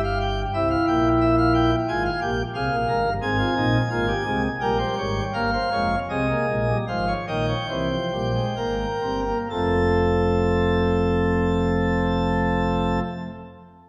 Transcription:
0.00 0.45 G1 medium
0.00 0.45 G2 medium
0.00 0.45 G4 medium
0.00 0.18 F5 loud
0.21 0.41 G5 loud
0.54 0.75 C2 medium
0.54 0.75 C3 medium
0.54 1.70 E4 medium
0.54 0.68 E5 loud
0.71 0.85 F5 loud
0.87 1.74 A#1 medium
0.87 1.74 A#2 medium
0.87 1.08 G5 loud
1.21 1.36 E5 loud
1.38 1.52 F5 loud
1.54 1.75 G5 loud
1.88 2.09 G#1 medium
1.88 2.09 G#2 medium
1.88 2.09 F4 medium
1.88 2.03 G#5 loud
2.05 2.19 F5 loud
2.21 2.42 A#1 medium
2.21 2.42 A#2 medium
2.21 2.42 G4 medium
2.21 2.42 G5 loud
2.55 2.69 C2 medium
2.55 2.69 C3 medium
2.55 2.76 G#4 medium
2.55 3.13 F5 loud
2.72 2.86 A#1 medium
2.72 2.86 A#2 medium
2.88 3.03 G#1 loud
2.88 3.03 G#2 medium
2.88 3.09 A#4 medium
3.05 3.20 G1 medium
3.05 3.20 G2 medium
3.22 3.43 G#1 medium
3.22 3.43 G#2 medium
3.22 3.81 C4 medium
3.22 3.37 G#4 loud
3.22 4.42 G#5 medium
3.39 3.54 F4 loud
3.56 3.78 A#1 medium
3.56 3.78 A#2 medium
3.56 3.78 D#4 loud
3.90 4.12 G#1 loud
3.90 4.13 G#2 medium
3.90 4.12 A#3 medium
3.90 4.06 F4 loud
4.08 4.23 G4 loud
4.25 4.48 C2 medium
4.25 4.48 C3 medium
4.25 4.48 G#3 medium
4.25 4.48 G#4 loud
4.61 4.84 A#1 medium
4.61 4.84 A#2 medium
4.61 5.24 G3 medium
4.61 4.77 A#4 loud
4.61 5.24 G5 loud
4.79 4.95 C5 loud
4.98 5.20 G#1 medium
4.98 5.20 G#2 medium
4.98 5.21 C#5 loud
5.34 5.57 G1 medium
5.34 5.57 G2 medium
5.34 5.57 A#3 medium
5.34 5.50 A#4 loud
5.34 5.99 F5 medium
5.53 5.69 C5 loud
5.72 5.95 F1 medium
5.72 5.95 F2 medium
5.72 5.96 G#3 medium
5.72 5.95 C#5 loud
6.10 6.34 C2 medium
6.10 6.34 C3 medium
6.10 6.26 C4 medium
6.10 6.77 G#4 medium
6.10 6.77 D#5 medium
6.29 6.46 A#3 medium
6.49 6.73 A#1 medium
6.49 6.73 A#2 medium
6.49 6.65 G#3 medium
6.68 6.85 G3 medium
6.88 7.13 G#1 medium
6.88 7.13 G#2 medium
6.88 7.13 F3 medium
6.88 7.05 C5 medium
6.88 7.13 F5 medium
7.08 7.25 C#5 medium
7.28 7.54 A#1 medium
7.28 7.54 A#2 medium
7.28 7.54 D#3 medium
7.28 7.46 D#5 medium
7.28 9.20 G5 medium
7.48 7.67 C#5 medium
7.69 7.96 C2 medium
7.69 7.96 C3 medium
7.69 7.88 E3 medium
7.69 8.45 C5 medium
7.91 8.10 F3 medium
8.12 8.40 A#1 medium
8.12 8.40 A#2 medium
8.12 8.32 G3 medium
8.34 8.54 G#3 medium
8.56 8.85 G#1 medium
8.56 8.85 G#2 medium
8.56 8.85 A#3 medium
8.56 9.38 A#4 medium
9.02 9.32 G1 medium
9.02 9.32 G2 medium
9.02 9.23 C4 medium
9.26 9.48 A#3 medium
9.50 12.99 F1 medium
9.50 13.00 F2 medium
9.50 13.03 F3 medium
9.50 13.03 A3 medium
9.50 13.00 C4 medium
9.50 12.99 A4 medium
9.50 12.99 A5 medium

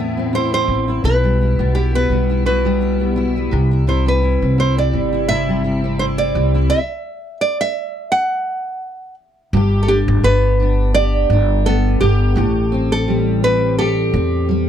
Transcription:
0.00 0.64 E2 medium
0.00 1.03 A2 medium
0.00 1.23 B3 medium
0.00 0.16 C4 medium
0.00 0.33 E4 medium
0.00 0.29 E5 loud
0.17 0.51 C4 medium
0.33 0.88 E4 medium
0.33 0.52 C5 medium
0.52 1.11 C4 medium
0.52 1.04 C5 medium
0.68 1.01 A1 medium
0.88 1.04 E4 medium
1.04 1.55 B1 loud
1.04 2.44 B2 medium
1.04 1.41 E4 medium
1.04 1.71 B4 medium
1.24 2.11 G3 soft
1.41 1.75 E4 soft
1.59 2.06 B1 medium
1.59 1.93 B3 medium
1.75 2.29 E4 medium
1.75 1.95 G4 medium
1.95 2.99 B3 medium
1.95 2.45 B4 medium
2.10 3.48 B1 medium
2.10 2.65 G3 medium
2.30 2.46 E4 medium
2.46 3.51 B2 medium
2.46 2.81 E4 medium
2.46 3.48 B4 medium
2.65 4.06 G3 medium
2.81 3.16 E4 medium
3.00 3.35 B3 soft
3.16 3.71 E4 medium
3.36 3.60 B3 medium
3.51 4.38 C2 medium
3.51 3.86 C3 medium
3.71 3.87 E4 medium
3.87 5.28 C3 medium
3.87 4.22 E4 medium
3.87 4.08 C5 medium
4.06 4.92 G3 medium
4.06 4.59 B4 medium
4.23 4.57 E4 medium
4.42 4.89 C2 medium
4.42 4.76 C4 medium
4.58 5.11 E4 medium
4.58 4.77 C5 medium
4.77 5.83 C4 medium
4.77 5.28 D5 medium
4.93 6.31 G1 medium
4.93 5.48 G3 medium
5.13 5.29 E4 medium
5.29 6.78 C3 medium
5.29 5.63 E4 medium
5.29 5.99 E5 loud
5.49 6.34 G3 medium
5.64 5.99 E4 medium
5.84 6.18 C4 medium
5.99 6.53 E4 medium
5.99 6.05 C5 medium
6.18 6.78 C4 medium
6.18 6.66 D5 medium
6.35 6.68 C2 loud
6.35 6.78 G3 medium
6.54 6.78 E4 medium
6.70 7.37 E5 medium
7.41 7.60 D5 medium
7.61 8.11 E5 loud
8.12 9.14 F#5 medium
9.53 10.04 G1 loud
9.53 12.37 G2 medium
9.53 10.94 G4 medium
9.83 9.89 A4 medium
9.88 10.59 D4 medium
9.88 9.98 G4 medium
10.08 10.23 G1 loud
10.23 11.26 G1 medium
10.23 11.64 B3 medium
10.23 10.91 B4 medium
10.60 11.29 D4 medium
10.95 12.00 G4 medium
10.95 11.66 D5 loud
11.30 11.97 G1 loud
11.30 12.44 D4 medium
11.66 12.44 B3 medium
11.66 12.02 A4 medium
12.01 12.34 G1 loud
12.01 12.87 G4 medium
12.01 12.36 G4 medium
12.35 14.09 A1 loud
12.35 14.68 A2 medium
12.35 13.78 G4 medium
12.72 13.43 C4 medium
12.92 13.44 A4 medium
13.08 14.47 G3 medium
13.43 14.14 C4 medium
13.43 13.76 B4 medium
13.79 14.68 G4 medium
13.79 14.68 A4 medium
14.14 14.68 E2 loud
14.14 14.68 C4 medium
14.49 14.68 G3 medium

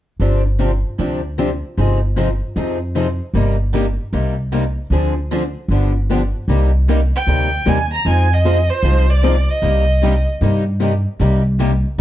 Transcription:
0.19 0.82 G1 medium
0.19 0.41 C3 medium
0.19 0.41 F3 medium
0.19 0.41 C4 medium
0.19 0.41 D4 medium
0.19 0.42 G4 medium
0.59 0.70 C3 medium
0.59 0.70 F3 medium
0.59 0.70 C4 medium
0.59 0.71 D4 medium
0.59 0.71 G4 medium
0.98 1.61 D2 medium
0.98 1.19 C3 medium
0.98 1.19 F3 medium
0.98 1.19 C4 medium
0.98 1.20 D4 medium
0.98 1.20 G4 medium
1.38 1.49 C3 medium
1.38 1.49 F3 medium
1.38 1.49 C4 medium
1.38 1.49 D4 medium
1.38 1.49 G4 medium
1.78 2.40 G1 medium
1.78 1.99 C3 medium
1.78 1.99 F3 medium
1.78 1.99 C4 medium
1.78 1.99 D#4 medium
1.78 1.99 G#4 medium
2.17 2.28 C3 medium
2.17 2.28 F3 medium
2.17 2.28 C4 medium
2.17 2.28 D#4 medium
2.17 2.28 G#4 medium
2.56 3.18 F2 medium
2.56 2.77 C3 medium
2.56 2.77 F3 medium
2.56 2.77 C4 medium
2.56 2.77 D#4 medium
2.56 2.77 G#4 medium
2.95 3.06 C3 medium
2.95 3.06 F3 medium
2.95 3.06 C4 medium
2.95 3.06 D#4 medium
2.95 3.07 G#4 medium
3.34 3.96 G1 medium
3.34 3.56 C3 medium
3.34 3.56 G3 medium
3.34 3.56 A#3 medium
3.34 3.56 D#4 medium
3.34 3.56 G4 medium
3.73 3.84 C3 medium
3.73 3.84 G3 medium
3.73 3.85 A#3 medium
3.73 3.85 D#4 medium
3.73 3.85 G4 medium
4.13 4.75 C2 medium
4.13 4.34 C3 medium
4.13 4.34 G3 medium
4.13 4.34 A#3 medium
4.13 4.34 D#4 medium
4.13 4.34 G4 medium
4.52 4.63 C3 medium
4.52 4.63 G3 medium
4.52 4.63 A#3 medium
4.52 4.63 D#4 medium
4.52 4.63 G4 medium
4.90 5.53 D2 medium
4.90 5.13 D3 medium
4.90 5.13 F3 medium
4.90 5.13 C4 medium
4.90 5.13 D4 medium
4.90 5.13 G#4 medium
5.31 5.42 D3 medium
5.31 5.42 F3 medium
5.31 5.42 C4 medium
5.31 5.42 D4 medium
5.31 5.43 G#4 medium
5.68 6.32 G1 medium
5.68 5.92 D3 medium
5.68 5.92 F3 medium
5.68 5.92 B3 medium
5.68 5.92 D4 medium
5.68 5.92 G4 medium
6.10 6.21 D3 medium
6.10 6.21 F3 medium
6.10 6.21 B3 medium
6.10 6.21 D4 medium
6.10 6.21 G4 medium
6.48 7.11 C2 medium
6.48 6.70 C3 medium
6.48 6.70 G3 medium
6.48 6.70 A#3 medium
6.48 6.70 D#4 medium
6.48 6.70 G4 medium
6.88 6.99 C3 medium
6.88 6.99 G3 medium
6.88 7.00 A#3 medium
6.88 7.00 D#4 loud
6.88 7.00 G4 medium
7.16 7.70 G5 loud
7.27 7.60 D2 medium
7.27 7.49 C3 medium
7.27 7.49 G3 medium
7.27 7.49 A#3 medium
7.27 7.49 D#4 medium
7.27 7.49 G4 medium
7.66 7.99 D#2 medium
7.66 7.78 C3 medium
7.66 7.78 G3 medium
7.66 7.78 A#3 medium
7.66 7.78 D#4 medium
7.66 7.78 G4 medium
7.66 7.92 G#5 medium
7.93 8.06 A#5 medium
8.05 8.68 F2 medium
8.05 8.27 F3 medium
8.05 8.27 G#3 medium
8.05 8.27 C4 medium
8.05 8.27 D#4 medium
8.05 8.27 F4 medium
8.05 8.27 G#4 medium
8.05 8.27 C5 medium
8.05 8.35 G#5 loud
8.33 8.72 D#5 medium
8.45 8.56 F3 medium
8.45 8.56 G#3 medium
8.45 8.56 C4 medium
8.45 8.56 D#4 medium
8.45 8.56 F4 medium
8.45 8.56 G#4 medium
8.45 8.56 C5 loud
8.70 9.11 C5 medium
8.83 9.46 C2 medium
8.83 9.05 F3 medium
8.83 9.05 G#3 medium
8.83 9.05 C4 medium
8.83 9.05 D#4 medium
8.83 9.05 F4 medium
8.83 9.05 G#4 medium
8.83 9.06 C5 medium
9.10 9.52 D5 medium
9.23 9.34 F3 medium
9.23 9.34 G#3 medium
9.23 9.34 C4 medium
9.23 9.35 D#4 medium
9.23 9.35 F4 medium
9.23 9.35 G#4 medium
9.23 9.35 C5 medium
9.50 10.27 D#5 medium
9.62 10.25 C2 medium
9.62 9.83 C3 medium
9.62 9.83 G3 medium
9.62 9.84 A#3 medium
9.62 9.84 D#4 medium
9.62 9.84 G4 medium
10.03 10.13 C3 medium
10.03 10.14 G3 medium
10.03 10.14 A#3 medium
10.03 10.14 D#4 medium
10.03 10.14 G4 loud
10.41 11.04 G2 medium
10.41 10.63 C3 medium
10.41 10.63 G3 medium
10.41 10.63 A#3 medium
10.41 10.63 D#4 medium
10.41 10.63 G4 medium
10.82 10.92 C3 medium
10.82 10.92 G3 medium
10.82 10.92 A#3 medium
10.82 10.93 D#4 medium
10.82 10.93 G4 medium
11.20 11.82 C2 medium
11.20 11.41 C3 medium
11.20 11.41 G3 medium
11.20 11.41 A#3 medium
11.20 11.42 D#4 medium
11.20 11.42 G4 medium
11.60 11.71 C3 medium
11.60 11.70 G3 medium
11.60 11.71 A#3 medium
11.60 11.71 D#4 medium
11.60 11.71 G4 medium

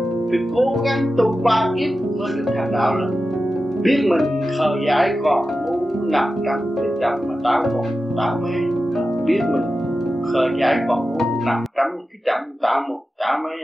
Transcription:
0.00 0.76 F3 soft
0.00 0.31 A#3 soft
0.00 0.11 F4 soft
0.00 0.76 G#4 medium
0.00 0.74 A#4 medium
0.00 0.74 C5 medium
0.11 0.44 F4 soft
0.31 0.65 A#3 soft
0.53 0.74 F4 soft
0.74 2.43 A#2 medium
0.74 2.46 A#4 medium
0.96 1.30 C#4 soft
1.17 1.51 F#3 soft
1.39 1.73 C#4 soft
1.61 1.95 F#4 soft
1.81 2.16 C#4 soft
2.03 2.38 G#3 soft
2.26 2.60 C#4 soft
2.47 4.16 A#2 soft
2.47 4.19 C#5 medium
2.68 3.03 G#3 soft
2.91 3.25 F#3 soft
3.12 3.46 C#4 soft
3.33 3.67 F#4 soft
3.56 3.89 C#4 soft
3.76 4.10 G#3 soft
3.98 4.19 C#4 soft
4.19 5.88 C#3 medium
4.19 5.49 D#5 medium
4.42 4.76 F4 soft
4.64 4.98 G#3 soft
4.86 5.19 F4 soft
5.06 5.40 G#4 soft
5.28 5.62 F4 soft
5.49 5.84 C#4 soft
5.49 6.35 F5 medium
5.73 6.06 F4 soft
5.94 6.27 G#3 soft
6.14 6.48 F4 soft
6.36 6.70 G#3 soft
6.58 6.92 F4 soft
6.77 7.13 G#4 medium
6.77 7.63 C#5 medium
7.01 7.35 F4 soft
7.22 7.57 C#4 soft
7.45 7.65 F4 soft
7.64 9.34 A#2 medium
7.64 8.94 C#5 medium
7.88 8.21 C#4 soft
8.10 8.43 F3 soft
8.33 8.65 C#4 soft
8.53 8.87 F4 medium
8.76 9.09 C#4 soft
8.95 9.30 A#3 soft
8.95 9.38 D#5 medium
9.18 9.52 C#4 soft
9.40 9.75 F3 soft
9.40 10.71 F5 medium
9.63 9.96 C#4 soft
9.84 10.18 F3 soft
10.06 10.40 C#4 soft
10.27 10.63 F4 medium
10.52 10.87 C#4 soft
10.72 11.09 A#3 soft
10.72 11.17 F5 medium
10.97 11.32 C#4 soft
11.20 11.66 A#2 medium
11.20 11.66 A#5 medium
11.43 11.66 A#3 soft

